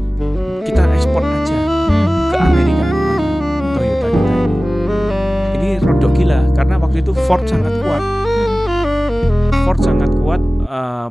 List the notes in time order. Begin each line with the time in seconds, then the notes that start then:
Already playing: G1 G3 A3 B3 D4 F#4
0.20 D3
0.36 F#3
0.48 muted upright bass stroke
0.61 A3
0.72 D2 A3 B3 E4
0.85 B3
1.05 C4
1.23 D4
1.47 D#4
1.68 E4
1.88 F#2 D4
2.07 E4
2.17 C#2
2.32 F#4
2.39 F3 G#3
2.45 D2 C4 D4
2.50 F4
2.67 D#4
2.83 F4
2.92 G4
3.18 D#4
3.40 D4
3.61 C#4
3.78 C4
4.02 A#3
4.13 G1 F3 B3 D4 G4 G#4
4.24 B3
4.46 D3
4.63 F3
4.87 G#3
5.10 G3
5.82 C2 D#3 G3 A#3
5.86 D4 F4
7.16 C4
7.42 A3
7.53 G1
7.62 A#3
7.82 D4
7.99 G4
8.25 A#4
8.47 A4
8.67 F4
8.84 D4
9.09 A#3
9.23 E1
9.29 G#3
9.52 C#4
9.78 D3 G#3 B3 C#5
9.83 F#4